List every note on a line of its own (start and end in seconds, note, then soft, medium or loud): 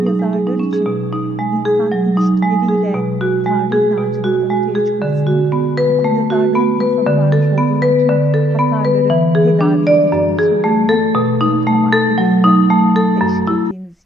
0.00 0.14 G#4 soft
0.07 0.28 D#4 soft
0.20 0.41 G#3 soft
0.33 0.54 G#4 soft
0.47 0.68 D#4 soft
0.59 0.73 C#4 soft
0.73 0.86 G#4 soft
0.86 1.88 B2 medium
1.13 1.55 D#4 medium
1.39 1.80 G#3 medium
1.65 2.06 G#4 medium
1.92 2.32 F#3 medium
2.17 2.58 D#4 medium
2.43 2.84 G#3 medium
2.69 2.94 G#4 medium
2.94 3.94 B2 medium
3.21 3.62 F#4 medium
3.46 3.87 G#3 medium
3.72 4.13 G#4 medium
3.98 4.98 B2 medium
4.24 4.65 F#4 medium
4.50 4.91 G#3 medium
4.75 5.01 G#4 medium
5.02 6.02 D3 medium
5.27 5.68 F#4 medium
5.52 5.94 B3 medium
5.77 6.19 B4 medium
6.04 6.46 A3 medium
6.30 6.71 F#4 medium
6.55 6.96 B3 medium
6.80 7.07 B4 medium
7.07 8.06 D3 medium
7.32 7.73 A4 medium
7.58 7.99 B3 medium
7.82 8.23 B4 medium
8.09 9.07 D3 medium
8.34 8.75 A4 medium
8.59 9.00 B3 medium
8.85 9.10 B4 medium
9.10 10.10 E3 medium
9.35 9.77 G#4 medium
9.61 10.02 D4 medium
9.87 10.13 D5 loud
10.12 11.12 F#2 loud
10.39 10.79 G#4 medium
10.64 11.05 A3 medium
10.89 11.15 A4 loud
11.15 12.15 B2 medium
11.41 11.82 D#4 medium
11.67 12.08 A3 medium
11.93 12.34 A4 loud
12.18 12.59 F#3 medium
12.44 12.85 D#4 medium
12.70 13.11 A3 medium
12.96 13.22 A4 medium
13.21 13.71 F#2 medium
13.47 13.71 E4 medium